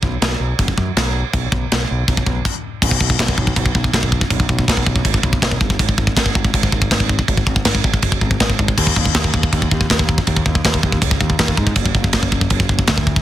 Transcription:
0.03 0.16 B1 medium
0.03 kick medium
0.21 0.34 B1 loud
0.21 snare loud
0.21 china medium
0.40 0.53 B1 medium
0.59 0.72 F#1 medium
0.59 kick loud
0.59 china medium
0.68 kick medium
0.78 0.91 F#2 medium
0.78 kick medium
0.97 1.22 B1 medium
0.97 snare loud
0.97 china medium
1.33 1.47 B1 medium
1.33 kick loud
1.33 china soft
1.52 1.65 B1 medium
1.52 kick medium
1.72 1.84 B1 loud
1.72 snare loud
1.72 china medium
1.91 2.03 B1 medium
2.08 2.21 B1 medium
2.08 kick loud
2.08 china soft
2.17 kick medium
2.26 2.40 B1 medium
2.26 kick medium
2.45 kick loud
2.45 crash medium
2.82 2.97 B1 medium
2.82 kick medium
2.82 crash loud
2.82 china medium
2.91 kick medium
3.00 3.16 B1 medium
3.00 kick medium
3.10 kick medium
3.19 3.34 B1 loud
3.19 kick medium
3.19 snare loud
3.19 china medium
3.28 kick medium
3.38 3.53 B1 medium
3.38 kick medium
3.47 kick medium
3.56 3.71 B1 medium
3.56 kick medium
3.56 china medium
3.66 kick medium
3.75 3.90 B1 loud
3.75 kick medium
3.84 kick medium
3.93 4.23 B1 medium
3.93 kick medium
3.93 snare loud
3.93 china medium
4.03 kick medium
4.12 kick medium
4.21 kick loud
4.30 4.45 B1 medium
4.30 kick medium
4.30 china medium
4.40 kick medium
4.49 4.64 B1 medium
4.49 kick medium
4.59 kick medium
4.68 4.83 B1 loud
4.68 kick medium
4.68 snare loud
4.68 china medium
4.77 kick medium
4.86 5.01 B1 medium
4.86 kick medium
4.96 kick medium
5.05 5.20 G#1 loud
5.05 kick medium
5.05 china medium
5.14 kick medium
5.23 5.38 B1 loud
5.23 kick medium
5.33 kick medium
5.42 5.57 B1 medium
5.42 kick medium
5.42 snare loud
5.42 china medium
5.51 kick medium
5.61 5.76 G1 medium
5.61 kick medium
5.70 kick medium
5.79 5.94 G#1 loud
5.79 kick medium
5.79 china medium
5.89 kick medium
5.98 6.13 G#1 medium
5.98 kick medium
6.07 kick medium
6.17 6.32 G#1 loud
6.17 kick loud
6.17 snare loud
6.17 china medium
6.26 kick medium
6.35 6.50 G#1 medium
6.35 kick medium
6.45 kick medium
6.54 6.69 G#1 loud
6.54 kick medium
6.54 china medium
6.63 kick loud
6.72 6.87 G#1 loud
6.72 kick medium
6.82 kick medium
6.91 7.20 G#1 loud
6.91 kick medium
6.91 snare loud
6.91 china medium
7.00 kick medium
7.09 kick medium
7.19 kick loud
7.28 7.43 G#1 medium
7.28 kick medium
7.28 china medium
7.37 kick medium
7.47 7.62 G#1 medium
7.47 kick medium
7.56 kick medium
7.65 7.80 G#1 medium
7.65 kick medium
7.65 snare loud
7.65 china medium
7.75 kick medium
7.84 7.99 G#1 loud
7.84 kick medium
7.94 kick medium
8.02 8.18 F#1 medium
8.02 kick medium
8.02 china medium
8.12 kick medium
8.21 8.37 G#1 medium
8.21 kick medium
8.31 kick medium
8.40 8.55 G#1 loud
8.40 kick medium
8.40 snare loud
8.40 china medium
8.50 kick medium
8.59 8.74 G#1 loud
8.59 kick medium
8.68 kick loud
8.78 8.92 D#2 medium
8.78 kick medium
8.78 crash loud
8.78 china medium
8.87 kick medium
8.96 9.11 D#2 medium
8.96 kick medium
9.06 kick medium
9.14 9.30 D#2 loud
9.14 kick medium
9.14 snare loud
9.14 china medium
9.24 kick medium
9.34 9.49 D#2 medium
9.34 kick medium
9.43 kick medium
9.53 9.68 D#2 loud
9.53 kick medium
9.53 china medium
9.62 kick medium
9.71 9.86 D#2 medium
9.71 kick medium
9.81 kick medium
9.90 10.19 D#2 medium
9.90 kick medium
9.90 snare loud
9.90 china medium
9.99 kick medium
10.09 kick medium
10.18 kick medium
10.27 10.42 D#2 loud
10.27 kick medium
10.27 china medium
10.37 kick medium
10.46 10.61 D#2 medium
10.46 kick medium
10.55 kick medium
10.65 10.80 D#2 loud
10.65 kick medium
10.65 snare loud
10.65 china medium
10.74 kick medium
10.83 10.98 D#2 medium
10.83 kick medium
10.92 kick medium
11.02 11.17 C#2 medium
11.02 kick medium
11.02 china medium
11.11 kick loud
11.21 11.35 D#2 loud
11.21 kick medium
11.30 kick medium
11.39 11.54 D#2 medium
11.39 kick medium
11.39 snare loud
11.39 china medium
11.48 kick medium
11.57 11.72 G#2 medium
11.57 kick medium
11.67 kick medium
11.76 11.91 F#1 loud
11.76 kick medium
11.76 china medium
11.86 kick medium
11.95 12.10 F#1 medium
11.95 kick medium
12.04 kick medium
12.13 12.29 F#1 loud
12.13 kick medium
12.13 snare loud
12.13 china medium
12.23 kick medium
12.32 12.47 F#1 medium
12.32 kick medium
12.41 kick medium
12.50 12.66 F#1 loud
12.50 kick medium
12.50 china medium
12.60 kick loud
12.69 12.85 F#1 loud
12.69 kick medium
12.79 kick medium
12.87 13.18 D2 loud
12.87 kick medium
12.87 snare loud
12.87 china medium
12.98 kick medium
13.07 kick medium
13.16 kick medium

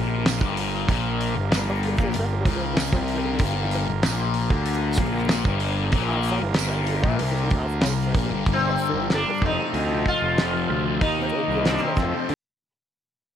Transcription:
0.00 0.39 A#1 medium
0.00 0.41 A#2 medium
0.00 8.45 G3 soft
0.00 8.45 A#3 medium
0.00 8.45 F4 medium
0.00 8.45 A#4 medium
0.26 snare loud
0.26 open hi-hat medium
0.26 tambourine medium
0.41 0.85 G1 medium
0.41 0.89 G2 medium
0.41 kick loud
0.57 open hi-hat medium
0.89 1.33 A#1 medium
0.89 1.36 A#2 loud
0.89 kick loud
0.89 open hi-hat medium
1.21 open hi-hat medium
1.36 1.51 G1 medium
1.36 1.50 G2 medium
1.51 1.96 G1 medium
1.51 1.98 G2 loud
1.51 snare loud
1.51 open hi-hat medium
1.51 tambourine medium
1.83 open hi-hat medium
1.98 2.14 A#1 medium
1.98 2.15 A#2 medium
1.98 kick medium
2.14 2.45 G1 medium
2.14 2.41 G2 medium
2.14 open hi-hat medium
2.45 2.90 C#2 medium
2.45 2.94 C#3 loud
2.45 kick medium
2.45 open hi-hat medium
2.77 snare loud
2.77 open hi-hat medium
2.77 tambourine medium
2.92 3.38 C2 loud
2.92 3.41 C3 medium
2.92 kick medium
3.08 open hi-hat medium
3.39 3.85 G1 medium
3.39 3.88 G2 medium
3.39 kick loud
3.39 open hi-hat medium
3.71 open hi-hat medium
3.88 4.04 G1 medium
3.88 4.05 G2 medium
4.03 4.49 A#1 medium
4.03 4.51 A#2 loud
4.03 snare loud
4.03 open hi-hat medium
4.03 tambourine medium
4.34 open hi-hat medium
4.50 4.95 D2 medium
4.50 4.99 D3 loud
4.50 kick medium
4.66 open hi-hat medium
4.97 5.43 A#1 medium
4.97 5.46 A#2 loud
4.97 kick loud
4.97 open hi-hat medium
5.29 snare loud
5.29 open hi-hat medium
5.29 tambourine medium
5.45 5.90 G1 loud
5.45 5.93 G2 medium
5.45 kick loud
5.60 open hi-hat medium
5.92 6.38 A#1 medium
5.92 6.41 A#2 loud
5.92 kick medium
5.92 open hi-hat medium
6.23 open hi-hat medium
6.41 6.57 G1 medium
6.41 6.57 G2 medium
6.54 7.02 G1 medium
6.54 7.05 G2 loud
6.54 snare medium
6.54 open hi-hat medium
6.59 tambourine loud
6.87 open hi-hat medium
7.03 7.19 A#1 medium
7.03 7.21 A#2 loud
7.03 kick medium
7.19 7.50 C2 medium
7.19 7.52 C3 medium
7.19 open hi-hat medium
7.50 7.81 D2 medium
7.50 7.83 D3 medium
7.50 kick medium
7.50 open hi-hat soft
7.81 8.13 C2 medium
7.81 8.15 C3 medium
7.81 snare loud
7.81 open hi-hat medium
7.86 tambourine medium
8.14 8.29 A#1 medium
8.14 8.32 A#2 loud
8.14 kick loud
8.14 open hi-hat medium
8.30 8.46 G1 medium
8.30 8.46 G2 medium
8.46 8.75 G1 loud
8.46 9.10 G2 medium
8.46 9.11 D3 medium
8.46 9.42 F3 medium
8.46 9.13 G3 medium
8.46 9.43 A#3 soft
8.46 9.43 D4 medium
8.46 9.43 G4 soft
8.46 9.43 A#4 medium
8.46 kick medium
8.46 open hi-hat soft
8.53 9.16 C4 medium
8.94 9.23 G1 medium
9.10 9.41 G2 medium
9.10 9.29 D3 medium
9.10 9.26 G3 loud
9.10 snare medium
9.10 open hi-hat soft
9.15 9.45 D4 medium
9.27 9.43 D3 medium
9.27 9.41 G3 medium
9.41 9.56 F1 medium
9.41 9.91 F2 medium
9.41 9.61 C3 medium
9.41 12.34 F3 medium
9.41 9.59 F3 medium
9.41 11.01 A3 soft
9.41 11.01 C4 soft
9.41 11.01 A4 soft
9.41 11.01 C5 medium
9.41 kick medium
9.46 10.08 D#4 medium
9.60 9.93 C3 soft
9.60 9.90 F3 medium
9.73 10.02 D2 medium
9.73 open hi-hat soft
9.91 10.07 C3 medium
9.91 10.09 F3 medium
10.06 10.37 F2 medium
10.06 10.39 C3 medium
10.06 10.41 F3 medium
10.06 11.01 F4 loud
10.06 kick medium
10.22 10.65 F1 medium
10.38 10.68 F2 medium
10.38 10.56 C3 medium
10.38 10.53 F3 medium
10.38 snare loud
10.38 open hi-hat soft
10.54 10.70 C3 soft
10.54 10.72 F3 medium
10.69 10.98 D2 medium
10.69 11.00 F2 medium
10.69 10.86 C3 medium
10.69 10.85 F3 medium
10.85 11.01 C3 medium
10.85 11.03 F3 medium
11.01 11.30 D#2 medium
11.01 11.65 D#3 medium
11.01 11.66 A#3 medium
11.01 11.98 A#3 soft
11.01 11.65 D#4 medium
11.01 11.68 D#4 medium
11.01 11.98 D#4 soft
11.01 11.98 A#4 soft
11.01 11.98 D#5 medium
11.01 kick loud
11.01 open hi-hat soft
11.48 11.77 C2 medium
11.65 11.96 D#3 medium
11.65 11.83 A#3 medium
11.65 11.72 C4 medium
11.65 11.81 D#4 medium
11.65 snare medium
11.65 open hi-hat soft
11.73 11.80 D4 medium
11.80 12.34 C4 medium
11.80 11.96 D#4 medium
11.85 11.97 A#3 soft
11.97 12.11 F2 medium
11.97 12.34 F2 medium
11.97 12.16 C3 medium
11.97 12.34 A3 medium
11.97 12.34 C4 medium
11.97 12.34 A4 medium
11.97 12.34 C5 medium
11.97 kick medium
11.97 snare soft
12.01 12.13 F3 medium
12.14 12.34 C3 medium
12.14 12.34 F3 medium
12.29 12.34 D3 medium
12.29 open hi-hat soft

